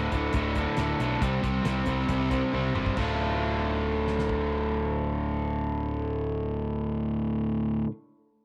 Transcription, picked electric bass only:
0.12 D1
0.34 D1
0.77 D1
1.00 B1
1.22 C2
1.44 C2
1.66 C2
1.88 C2
2.10 C2
2.54 C2
2.75 G1
2.97 D1

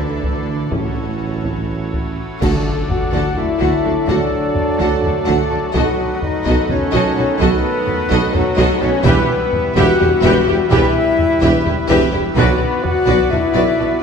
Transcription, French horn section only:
Already playing: A3 D4
0.71 C#4
2.42 A3
2.90 F#4
3.37 E4
4.09 D4
5.02 A3
5.74 F#3
6.22 D#4
6.69 C#4
7.39 B3
8.33 F#3
8.80 C#4
9.03 B3
9.75 F#4
10.70 E4
12.39 B3
12.84 F#4
13.32 E4

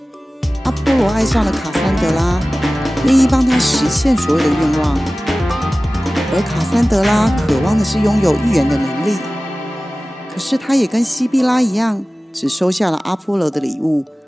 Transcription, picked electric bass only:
0.65 D2
0.99 A1
1.31 D2
1.65 muted picked electric bass stroke
1.76 D2
2.09 D2
2.42 D2
2.75 A1
3.08 D2
3.42 muted picked electric bass stroke
3.52 D2
3.86 D2
4.18 F2
4.52 C2
4.84 F2
5.18 muted picked electric bass stroke
5.28 F2
5.62 F2
5.94 F2
6.28 C2
6.61 F2
6.95 muted picked electric bass stroke
7.05 C2
7.39 F2
7.49 D2

